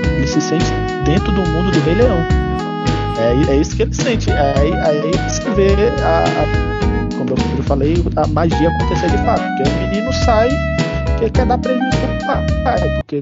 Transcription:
Already playing: B4
0.02 C#2 C#3 E3 G#3 B3 D#4, kick, closed hi-hat
0.32 F#4, closed hi-hat
0.59 G#1 C#3 E3 B3 D#4, snare, closed hi-hat, tambourine
0.89 closed hi-hat
1.03 C#2
1.17 G#4, kick, closed hi-hat
1.45 B1, closed hi-hat
1.72 C#3 E3 B3 D#4, snare, closed hi-hat, tambourine
1.87 G#1, snare
2.00 E3 B3 D#4, kick, closed hi-hat
2.05 F#4
2.29 C#2 E3 G#3 B3 D#4, kick, closed hi-hat
2.59 G#4, closed hi-hat
2.86 G#1 C#3 E3 B3 D#4, snare, closed hi-hat, tambourine
3.15 closed hi-hat
3.29 C#2
3.43 kick, closed hi-hat
3.72 B1, closed hi-hat
3.99 C#3 E3 B3 D#4, snare, closed hi-hat, tambourine
4.14 G#1
4.28 E3 B3 D#4 F#5, kick, closed hi-hat
4.43 D#5
4.55 C#2 E3 G#3 B3 D#4 C#5, kick, closed hi-hat
4.74 F#5
4.85 D#5, closed hi-hat
5.03 C#5
5.13 G#1 C#3 E3 B3 D#4, snare, closed hi-hat, tambourine
5.17 F#5
5.31 D#5
5.41 closed hi-hat
5.45 F#4 A#4 C#5
5.55 C#2
5.69 kick, closed hi-hat
5.74 G#4
5.96 B1, closed hi-hat
6.25 C#3 E3 B3 D#4, snare, closed hi-hat, tambourine
6.39 G#1, snare
6.53 E3 B3 D#4, kick, closed hi-hat
6.81 G#1 F#3 G#3 A#3 B3 D#4 F#4 A#4, kick, closed hi-hat
7.11 closed hi-hat
7.37 D#2 G#3 B3 F#4 A#4, snare, closed hi-hat, tambourine
7.67 kick, closed hi-hat
7.81 G#1, snare
7.95 kick, closed hi-hat
8.23 F#1, closed hi-hat
8.51 G#3 B3 F#4 A#4 G#5, kick, closed hi-hat
8.66 D#2
8.79 B3 F#4 A#4, kick, closed hi-hat
8.83 B5
8.96 G#5, snare
9.08 E1 E3 F#3 G#3 B3 D4 G#4 B4 F#5, kick, closed hi-hat
9.24 E5
9.37 C#5 D#5 F#5, closed hi-hat
9.65 B1 E3 D4 G#4 B4 E5, snare, closed hi-hat, tambourine
9.94 closed hi-hat
10.08 E1
10.22 kick, closed hi-hat
10.50 D2, closed hi-hat
10.78 E3 D4 G#4 B4, snare, closed hi-hat, tambourine
10.93 C#2
11.06 D4 G#4 B4, kick, closed hi-hat
11.34 D#2 D#3 G3 A#3 C#4 D#4 G4 A#4, kick, closed hi-hat
11.64 D#5, closed hi-hat
11.81 G5
11.92 A#1 D#3 C#4 G4 A#4 D#5, snare, closed hi-hat, tambourine
12.08 D#5
12.20 G5, closed hi-hat
12.34 D#2 D#5
12.48 D#5, kick, closed hi-hat
12.77 C#2, closed hi-hat

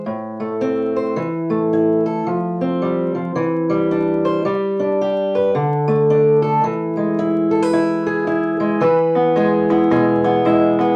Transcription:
0.06 A2
0.40 A3
0.61 C4
0.96 C5
1.16 E3
1.50 A3
1.73 E4
2.06 A4
2.27 F3
2.61 C4
2.82 G3
3.15 F3
3.36 E3
3.70 G3
3.91 D4
4.25 C5
4.45 G3
4.79 D4
5.01 G4
5.35 B4
5.55 D3
5.88 A3
6.10 D4
6.42 A4
6.64 E3
6.97 G#3
7.19 E4
7.51 A4
7.62 B4
7.73 E4
8.07 G#4
8.27 E4
8.60 G#3
8.81 E3 B4
9.15 B3
9.36 G#3 G#4
9.70 B3 E4
9.91 B2 G#3 G#4
10.24 B3 E4
10.45 G#3 E4
10.79 B3 B4

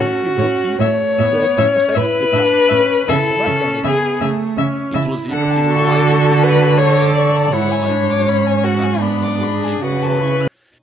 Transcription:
Already playing: C#4
0.00 F#4
0.38 A2 C#4 C#5
0.79 A2 A3 C#5 E5
1.18 A2 B3 E5
1.57 A2 C#4 E5
1.94 A2 E4 B4 E5
2.32 A2 D4 E5
2.68 A2 C#4 E5
3.08 C#3 E4 A4 E5
3.45 C#3 C#4 E5
3.84 C#3 B3 G#4 E5
4.20 C#3 A3 E5
4.57 C#3 C#4 E5
4.94 C#3 E4 E5
5.31 D3 D4 A4 F#5
5.50 A5
5.68 F#4 C#6
5.89 D6
6.07 C#6
6.26 A5
6.43 B4 F#5
6.61 A5
6.78 A4 C#5 C#6
6.98 D6
7.15 D5 C#6
7.36 A5
7.52 G#2 E4 C#5 F#5
7.71 G#5
7.89 D4 B5
8.10 D6
8.27 C#4 B5
8.47 G#5
8.64 F#4 F#5
8.83 G#5
9.01 B3 D4 B5
9.23 D6
9.41 G#4 B5
9.64 G#5
9.82 C#3 F#4 B4 F#5
10.03 A5
10.20 E4 C#6
10.41 F#6

